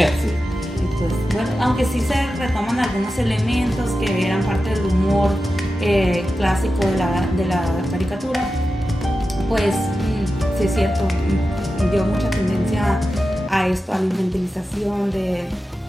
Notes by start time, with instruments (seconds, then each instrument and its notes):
Already playing: fingered electric bass D2, synth keys G3 D4 F4 A#4, analog synth pad G3 D4 F4 A#4 A5, synth texture C6
0.08 finger snap, shaker
0.28 muted conga, shaker
0.41 fingered electric bass G1
0.62 high conga, shaker
0.75 fingered electric bass A1, synth keys G3 C4 D#4 G4, analog synth pad A3 C4 G4, kick, muted conga, shaker
0.96 low conga, shaker
1.10 synth keys G3 C4 D#4 A4, muted conga
1.30 fingered electric bass A2, finger snap, high conga, shaker
1.44 synth keys G3 C4 D#4 C5, shaker
1.65 muted conga, low conga, shaker
1.80 fingered electric bass D2, kick
1.99 muted conga, high conga, shaker
2.14 kick, shaker
2.34 high conga, shaker
2.49 kick, muted conga
2.69 shaker
2.83 finger snap, muted conga, shaker
3.04 shaker
3.18 fingered electric bass A2, kick
3.37 mid tom, muted conga, high conga, shaker
3.50 fingered electric bass A#1, synth keys G3 D4 F4 A#4, analog synth pad A#3 D4, kick, shaker
3.71 muted conga, low conga, shaker
3.86 synth keys G3 D4 F4 A#4
4.06 fingered electric bass A#2, finger snap, high conga, shaker
4.19 synth keys G3 D4 F4 A#4, muted conga, shaker
4.41 low conga, shaker
4.55 fingered electric bass D2, kick, muted conga
4.75 high conga, shaker
4.90 fingered electric bass D2, kick, shaker
5.07 synth keys G3 D4 F4 A#4, muted conga, high conga, low conga, shaker
5.24 fingered electric bass F2, kick
5.44 mid tom, muted conga, shaker
5.59 finger snap, shaker
5.79 shaker
5.92 fingered electric bass A#1, muted conga
6.13 high conga, shaker
6.27 fingered electric bass C2, analog synth pad C3 G3 E4, synth keys G3 C4 E4 A4, kick, muted conga, shaker
6.48 low conga, shaker
6.61 synth keys G3 C4 E4 A#4
6.82 fingered electric bass G1, finger snap, mid tom, muted conga, high conga, shaker
6.96 synth keys G3 C4 E4 C5, shaker
7.16 mid tom, muted conga, low conga, shaker
7.31 fingered electric bass E2, kick
7.51 high conga, shaker
7.65 synth keys F#3 C4 D4 A4, analog synth pad F#3 C4, kick, muted conga, shaker
7.86 high conga, shaker
8.00 kick, muted conga
8.20 shaker
8.34 grand piano F#5, finger snap, shaker
8.54 fingered electric bass D2, muted conga, shaker
8.68 fingered electric bass A1
8.89 mid tom, muted conga, high conga, shaker
9.02 fingered electric bass G1, synth keys F3 A#3 D4 G4, analog synth pad G3 D4 F4 A4 A#4, grand piano G5, kick, shaker
9.22 muted conga, shaker
9.36 synth keys F3 A#3 D4 G4
9.57 fingered electric bass G2, finger snap, mid tom, muted conga, high conga, shaker
9.66 grand piano A5
9.70 synth keys F3 A#3 D4 G4, grand piano G5, shaker
9.92 mid tom, shaker
10.06 fingered electric bass C2, kick, muted conga, low conga
10.26 high conga, shaker
10.41 fingered electric bass A#1, grand piano D5, kick, muted conga, shaker
10.59 synth keys F3 A#3 D4 G4, high conga, shaker
10.76 fingered electric bass D2, grand piano F5, kick
10.95 muted conga, shaker
11.10 finger snap, shaker
11.30 mid tom, muted conga, low conga, shaker
11.45 fingered electric bass G1
11.64 high conga, low conga, shaker
11.78 fingered electric bass A1, synth keys D#3 A3 C4 D#4, analog synth pad A3 C4 G4, grand piano D#5, kick, muted conga, shaker
11.99 shaker
12.12 synth keys D#3 A3 C4 G4, grand piano D#5, muted conga
12.32 fingered electric bass A2, finger snap, high conga, shaker
12.47 synth keys D#3 A3 C4 A4, shaker
12.67 mid tom, muted conga, shaker
12.82 fingered electric bass D2, grand piano F5, kick, low conga
13.02 muted conga, high conga, shaker
13.16 grand piano D#5, kick, shaker
13.36 high conga, shaker